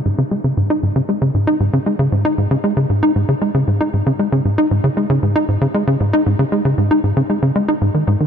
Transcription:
X:1
M:4/4
L:1/16
Q:1/4=116
K:Abm
V:1 name="Analog synth bass" clef=bass
A,, D, A, D, A,, E A,, D, A, D, A,, E A,, D, A, D, | A,, E A,, D, A, D, A,, E A,, D, A, D, A,, E A,, D, | A, D, A,, E A,, D, A, D, A,, E A,, D, A, D, A,, E | A,, D, A, D, A,, E A,, D, A, D, A, E A,, E, A,, E, |]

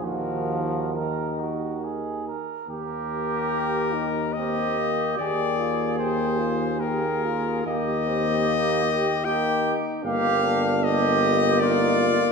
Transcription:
X:1
M:3/4
L:1/8
Q:1/4=74
K:Ebm
V:1 name="Cornet"
B2 B3 z | [K:Eb] B4 e2 | d2 c2 B2 | e4 g z |
f2 e2 d2 |]
V:2 name="Flugelhorn"
G2 B G A B | [K:Eb] G4 G2 | A4 A2 | G4 G z |
G2 G2 F2 |]
V:3 name="Euphonium"
F,2 E,3 z | [K:Eb] z2 G E C B, | G F G F G F | B, C B, G E2 |
B, D2 z E F |]
V:4 name="Euphonium"
E,2 E,3 z | [K:Eb] B,4 B,2 | B,4 B,2 | B,4 B, z |
B,2 B,4 |]
V:5 name="Tuba" clef=bass
E,,4- E,, z | [K:Eb] E,,6 | E,,6 | E,,4- E,, z |
G,,,6 |]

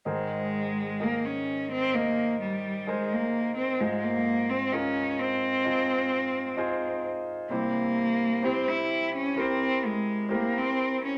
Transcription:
X:1
M:4/4
L:1/16
Q:1/4=65
K:Ab
V:1 name="Grand piano"
[EABc]4 [EABe]4 [EBce]4 [EABc]4 | [EFAc]4 [EFAB]4 [EFAe]4 [EFAc]4 | [C=EGc]4 [CEGc]4 [CEGB]4 [CEGB]4 |]
V:2 name="Grand piano" clef=bass
[A,,E,]6 z8 z2 | [A,,A,]6 z8 z2 | [C,G,]6 z8 z2 |]
V:3 name="Cello"
A,4 B, D2 C B,2 G,2 A, B,2 C | A, B,2 C D2 C8 z2 | B,4 C =E2 D C2 A,2 B, C2 D |]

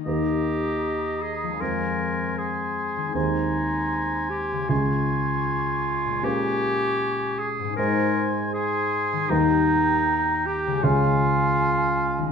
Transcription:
X:1
M:4/4
L:1/8
Q:1/4=78
K:Ab
V:1 name="Flute"
b4 c'2 c'2 | c'4 d'4 | d'3 z c'2 c'2 | b4 a4 |]
V:2 name="Oboe"
e4 a2 a2 | a4 a4 | a3 z a2 a2 | g4 f4 |]
V:3 name="Clarinet"
G3 A B2 A2 | E3 G F4 | G3 A B z A2 | E3 G F4 |]
V:4 name="Grand piano"
[E,,B,EB]4 [F,,A,CF]4 | [E,,A,Cc]4 [D,,A,DA]4 | [B,,A,DB]4 [A,,A,Ec]4 | [E,,G,EB]4 [D,,A,Ad]4 |]
V:5 name="Harp" clef=bass
[E,B,E]4 [F,A,CF]4 | [E,A,C]4 [D,A,D]4 | [B,,A,DB]4 [A,,A,Ec]4 | [E,G,EB]4 [D,A,Ad]4 |]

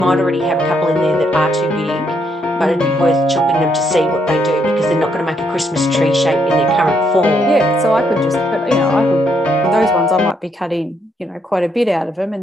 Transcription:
X:1
M:4/4
L:1/8
Q:1/4=162
K:Bbm
V:1 name="Vibraphone"
[FB]2 [df] [Be]2 [ce] [Bd] [Ac]- | [Ac] z6 z | [df]2 [fa] [eg]2 [df] [Be] [Ac]- | [Ac]3 z4 z |
[Bd]3 [df] [ea] [eg]3 | [cf]2 [ce] [Bd]2 z3 | [Bd]3 [df] [ea] [eg]3 |]
V:2 name="Grand piano"
[D,Dd]2 [F,FB] [E,Ee]2 [G,GB] [G,GB] [E,Ee]- | [E,Ee] [A,Ac] [E,Ee] [F,FB]2 [F,FB]2 [D,Dd] | [D,Dd]2 [F,FB] [E,Ee]2 [G,GB] [G,GB] [E,Ee]- | [E,Ee] [A,Ac] [E,Ee] [F,FB]2 [F,FB]2 [D,Dd] |
[D,Dd]2 [F,FB] [E,Ee] [G,GB] [G,GB]2 [A,Ac]- | [A,Ac] [E,Ee]2 [F,FB] [D,Dd] [F,FB]2 [D,Dd] | [D,Dd]2 [F,FB] [E,Ee] [G,GB] [G,GB]2 [A,Ac] |]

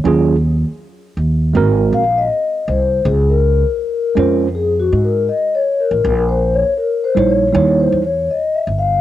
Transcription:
X:1
M:4/4
L:1/16
Q:"Swing 16ths" 1/4=80
K:Db
V:1 name="Vibraphone"
z8 z2 f e3 c2 | A B6 z (3A2 G2 B2 (3e2 d2 B2- | (3B2 c2 d2 (3B2 c2 d2- (3d2 c2 d2 (3e2 _f2 =f2 |]
V:2 name="Tine electric piano"
[G,DFA]2 z6 [A,CGB]2 z6 | z6 [A,DFc]2 z8 | z6 [=G,E=Ed]2 [G,_E_Fd]2 z6 |]
V:3 name="Upright bass" clef=bass
E,,3 z3 E,,2 A,,,2 B,,,2 z2 C,,2 | D,,3 z3 F,,4 A,,2 z3 =A,,, | B,,,3 z3 B,,,2 E,,2 _F,,2 z2 =G,,,2 |]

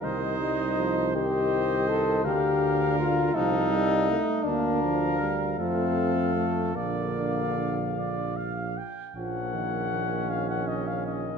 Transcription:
X:1
M:6/8
L:1/16
Q:3/8=53
K:Bb
V:1 name="Cornet"
e6 e6 | f6 f4 z2 | f6 f6 | f8- f2 z2 |
[K:Bbm] g6 f g e f e2 |]
V:2 name="Trumpet"
c6 c6 | B6 A4 z2 | B6 A6 | d6 d2 f2 g2 |
[K:Bbm] D12 |]
V:3 name="French horn"
E6 G4 A2 | G4 F2 E6 | D4 z2 C4 A,2 | B,6 z6 |
[K:Bbm] B,6 D6 |]
V:4 name="Euphonium" clef=bass
E,2 G,2 F,2 E,6 | D,6 F,2 G,2 A,2 | B,2 F,2 G,2 A,4 z2 | D,8- D, z3 |
[K:Bbm] F,2 E,2 E,8 |]
V:5 name="Tuba" clef=bass
C,,12 | D,,6 C,,4 z2 | D,,6 F,,6 | B,,,8- B,,,2 z2 |
[K:Bbm] B,,,12 |]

